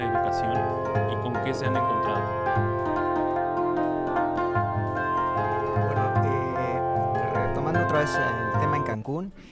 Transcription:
Already playing: harmonium F2 C3, santur F4 G4 A#4 C5 D5 D#5 F5
0.15 tabla na
0.55 santur G#4, tabla tin, tabla ge
0.85 santur A#4
0.95 santur G#4, tabla na, tabla ge
1.15 tabla ge
1.34 santur A#4, tabla na, tabla ge
1.55 tabla te
1.65 santur C5, tabla ge
1.75 santur A#4, tabla na
2.05 santur G#4
2.15 santur G#4, tabla tin, tabla ge
2.46 santur G4
2.55 santur F4, tabla tin, tabla ge
2.85 santur D#4
2.96 santur F4, tabla na
3.16 santur D#4
3.36 tabla na
3.57 santur F4
3.76 santur D#4, tabla tin
4.07 santur D4
4.16 santur D#4, tabla na
4.36 santur F4, tabla ke
4.55 tabla na, tabla ge
4.76 tabla ge
4.95 santur C5, tabla na
5.16 santur A#4, tabla na
5.36 santur G#4, tabla tin, tabla ge
5.44 santur G#4
5.51 santur G#4
5.59 santur G#4
5.66 santur G#4
5.73 santur G#4, tabla na, tabla ge
5.81 santur G#4
5.96 santur G4, tabla ge
6.15 harmonium F2 C3, santur F4, tabla na, tabla ge
6.56 tabla na
6.75 tabla na
6.95 tabla tin, tabla ge
7.15 santur G#4
7.35 santur A#4, tabla na, tabla ge
7.55 tabla ge
7.74 santur C5, tabla na, tabla ge
7.95 santur D5
8.14 santur C5, tabla na
8.54 santur A#4, tabla tin, tabla ge

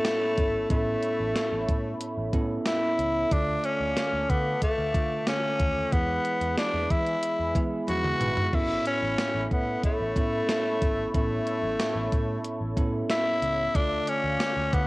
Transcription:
Already playing: tine electric piano A2 B3 C#4 E4 A4, tenor saxophone A3, analog synth pad A4 C#5 E5 B5
0.05 snare, closed hi-hat
0.38 picked electric bass G#1, kick, closed hi-hat
0.69 picked electric bass A1, tine electric piano A2 B3 C#4 E4 A4, tenor saxophone A3, kick, closed hi-hat
1.03 closed hi-hat
1.20 picked electric bass A1
1.36 snare, closed hi-hat
1.52 picked electric bass A1
1.68 picked electric bass A2, kick, closed hi-hat
2.01 closed hi-hat
2.17 picked electric bass A1
2.33 picked electric bass A2, tine electric piano B3 C#4 E4 A4, kick, closed hi-hat
2.66 tenor saxophone E4, snare, closed hi-hat
2.99 picked electric bass C#2, closed hi-hat
3.31 picked electric bass D2, tine electric piano D3 A3 F4 A4, tenor saxophone D4, analog synth pad A4 F5 D6, kick, closed hi-hat
3.64 tenor saxophone C#4, closed hi-hat
3.80 picked electric bass D2
3.97 snare, closed hi-hat
4.13 picked electric bass D2
4.30 picked electric bass D3, tenor saxophone B3, kick, closed hi-hat
4.62 tenor saxophone A3, kick, closed hi-hat
4.78 picked electric bass D2
4.94 picked electric bass D3, tine electric piano D3 A3 F4 A4, kick, closed hi-hat
5.27 tenor saxophone C#4, snare, closed hi-hat
5.60 picked electric bass D#2, kick, closed hi-hat
5.92 picked electric bass E2, tine electric piano E3 G#3 B3 E4 G#4, tenor saxophone B3, analog synth pad G#4 B4 E5 B5, kick, closed hi-hat
6.25 closed hi-hat
6.41 picked electric bass E2, closed hi-hat
6.58 tenor saxophone D4, snare, closed hi-hat
6.74 picked electric bass E2
6.90 picked electric bass E3, tenor saxophone E4, kick, closed hi-hat
7.07 closed hi-hat
7.23 closed hi-hat
7.39 picked electric bass E2
7.55 picked electric bass E3, tine electric piano G#3 B3 E4 G#4, kick, closed hi-hat
7.88 picked electric bass E2, tenor saxophone F#4, closed hi-hat, high tom
8.04 mid tom
8.21 picked electric bass G#1, closed hi-hat, mid tom
8.37 floor tom
8.53 picked electric bass A1, tine electric piano A2 B3 C#4 E4 A4, tenor saxophone E4, analog synth pad A4 C#5, kick, crash
8.86 tenor saxophone C#4, closed hi-hat
9.03 picked electric bass A1
9.18 snare, closed hi-hat
9.35 picked electric bass A1
9.51 picked electric bass A2, tenor saxophone B3, kick, closed hi-hat
9.84 tenor saxophone A3, kick, closed hi-hat
10.00 picked electric bass A1
10.16 picked electric bass A2, tine electric piano B3 C#4 E4 A4, kick, closed hi-hat
10.49 snare, closed hi-hat
10.82 picked electric bass G#1, kick, closed hi-hat
11.14 picked electric bass A1, tine electric piano A2 B3 C#4 E4 A4, tenor saxophone A3, kick, closed hi-hat
11.47 closed hi-hat
11.63 picked electric bass A1
11.80 snare, closed hi-hat
11.95 picked electric bass A1
12.12 picked electric bass A2, kick, closed hi-hat
12.44 closed hi-hat
12.61 picked electric bass A1
12.77 picked electric bass A2, tine electric piano B3 C#4 E4 A4, kick, closed hi-hat
13.10 tenor saxophone E4, snare, closed hi-hat
13.42 picked electric bass C#2, closed hi-hat
13.74 picked electric bass D2, tine electric piano D3 A3 F4 A4, tenor saxophone D4, analog synth pad A4 F5 D6, kick, closed hi-hat
14.07 tenor saxophone C#4, closed hi-hat
14.24 picked electric bass D2
14.40 snare, closed hi-hat
14.57 picked electric bass D2
14.73 picked electric bass D3, tenor saxophone B3, kick, closed hi-hat

